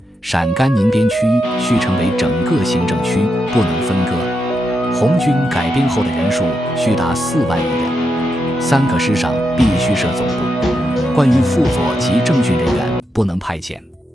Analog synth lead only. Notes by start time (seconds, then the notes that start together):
0.42 C#5
0.77 B4
1.11 D#5
1.79 C#5
2.11 B4
2.80 A4
3.48 G#4
3.82 F#4
4.15 F#4
4.50 D#5
4.83 D#5
5.18 F#5
5.84 E5
6.19 D#5
6.87 C#5
7.53 B4
7.87 G#4
8.22 G#4
8.57 B4
8.90 B4
9.24 D#5
9.93 E5
10.28 D#5
10.62 D#5
10.96 C#5
11.45 B4
11.63 B4
11.96 D#5
12.31 B4
12.66 C#5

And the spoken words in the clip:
陕甘宁边区需成为整个行政区，不能分割；红军改编后的人数需达四万余人；三个师上必须设总部；关于副佐及政训人员不能派遣；